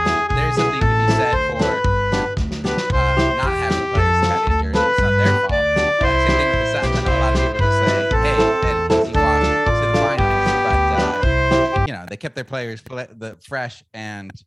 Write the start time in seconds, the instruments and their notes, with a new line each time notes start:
Already playing: upright bass E2, accordion G#4
0.05 steel-string acoustic guitar B3 E4 G#4, snare, hi-hat pedal
0.28 upright bass B1, accordion G#4, kick
0.57 steel-string acoustic guitar B3 E4 G#4, accordion G#4, snare, hi-hat pedal
0.80 upright bass A1, accordion A4, kick
1.08 steel-string acoustic guitar C4 E4 A4, snare, hi-hat pedal
1.32 upright bass D2, accordion C5, kick
1.54 accordion C5
1.59 steel-string acoustic guitar C4 E4 A4, accordion B4, snare, hi-hat pedal
1.84 upright bass G1, kick
2.12 steel-string acoustic guitar B3 D4 G4, snare, hi-hat pedal
2.37 upright bass D2, kick, snare
2.51 snare
2.64 steel-string acoustic guitar B3 D4 G4, accordion B4, snare, hi-hat pedal
2.77 snare
2.90 upright bass C2, accordion C5, kick
3.17 steel-string acoustic guitar C4 E4 G4, snare, hi-hat pedal
3.43 upright bass E2, accordion G4, kick
3.70 steel-string acoustic guitar C4 E4 G4, snare, hi-hat pedal
3.95 upright bass F2, accordion A4, kick
4.22 steel-string acoustic guitar C4 F4 A4, snare, hi-hat pedal
4.36 snare
4.47 upright bass D2, accordion A4, kick
4.73 steel-string acoustic guitar C4 F4 A4, accordion B4, snare, hi-hat pedal
4.98 upright bass G2, kick
5.25 steel-string acoustic guitar B3 D4 G4, snare, hi-hat pedal
5.49 upright bass D2, accordion D5, kick
5.76 steel-string acoustic guitar B3 D4 G4, snare, hi-hat pedal
6.01 upright bass C2, trumpet E4, accordion C5, kick
6.28 steel-string acoustic guitar C4 E4 G4, snare, hi-hat pedal
6.53 upright bass A1, kick
6.82 upright bass B1, trumpet B3, steel-string acoustic guitar C4 E4 G4, accordion G4, snare, hi-hat pedal
6.94 snare
7.06 upright bass C2, trumpet E4, accordion C5, kick, crash
7.35 steel-string acoustic guitar C4 E4 G4, trumpet E4, accordion C5, snare, hi-hat pedal
7.53 trumpet E4, accordion C5
7.59 upright bass G2, trumpet E4, accordion B4, kick
7.86 steel-string acoustic guitar C4 E4 G4, snare, hi-hat pedal
8.11 upright bass A1, trumpet C4, accordion A4, kick
8.38 steel-string acoustic guitar C4 E4 A4, snare, hi-hat pedal
8.63 upright bass E2, kick
8.90 steel-string acoustic guitar C4 E4 A4, snare, hi-hat pedal
9.04 snare
9.14 upright bass D2, trumpet D4, accordion A4, kick
9.41 steel-string acoustic guitar D4 F4 A4, snare, hi-hat pedal
9.66 upright bass A1, trumpet F4, accordion D5, kick
9.93 steel-string acoustic guitar D4 F4 A4, snare, hi-hat pedal
10.16 upright bass G1, trumpet B3, accordion G4, kick
10.45 steel-string acoustic guitar B3 D4 G4, snare, hi-hat pedal
10.70 upright bass D2, kick
10.95 steel-string acoustic guitar B3 D4 G4, trumpet D4, accordion B4, snare, hi-hat pedal
11.20 upright bass C2, trumpet E4, accordion C5, kick
11.51 steel-string acoustic guitar C4 E4 G4, snare, hi-hat pedal
11.64 snare
11.73 upright bass G2, trumpet C4, accordion G4, kick